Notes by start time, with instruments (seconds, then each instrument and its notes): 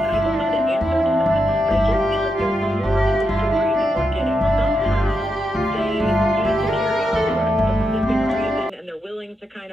Already playing: hammered dulcimer C4 D4 F4 G4, cello F4
0.12 upright bass G1, hammered dulcimer E4, cello E4
0.35 cello D4, hammered dulcimer D4
0.56 cello C4, hammered dulcimer C4
0.80 upright bass E2, cello E4, hammered dulcimer E4
1.03 cello C4, hammered dulcimer D4
1.25 upright bass G1, cello D4, hammered dulcimer E4
1.48 hammered dulcimer G4
1.70 upright bass G1, cello E4, hammered dulcimer G4
1.93 hammered dulcimer F4, cello G4
2.16 hammered dulcimer G4
2.37 upright bass G2, cello F4, hammered dulcimer F4
2.61 hammered dulcimer E4
2.83 upright bass G1, hammered dulcimer D4, cello G4
3.06 hammered dulcimer F4
3.28 upright bass G1, hammered dulcimer E4, cello F4
3.51 hammered dulcimer D4, cello E4
3.74 hammered dulcimer C4, cello D4
3.96 upright bass C2, hammered dulcimer E4, cello F4
4.19 cello C4, hammered dulcimer D4
4.41 upright bass G1, cello D4, hammered dulcimer E4
4.65 hammered dulcimer F4
4.79 cello G4
4.84 upright bass G1, cello F4, hammered dulcimer G4
5.07 hammered dulcimer F4, cello G4
5.32 hammered dulcimer G4
5.54 upright bass D2, hammered dulcimer F4, cello F4
5.77 hammered dulcimer E4, cello E4
5.99 upright bass G1, hammered dulcimer D4, cello F4
6.22 hammered dulcimer F4
6.45 upright bass G1, hammered dulcimer E4, cello G4
6.68 hammered dulcimer D4, cello A#4
6.90 hammered dulcimer C4
7.13 upright bass E2, hammered dulcimer E4, cello A4
7.30 cello A#3
7.35 cello A3, hammered dulcimer D4
7.58 upright bass G1, hammered dulcimer E4
7.80 hammered dulcimer G4
8.02 upright bass G1, cello C4, hammered dulcimer G4
8.26 cello D4, hammered dulcimer F4
8.48 hammered dulcimer G4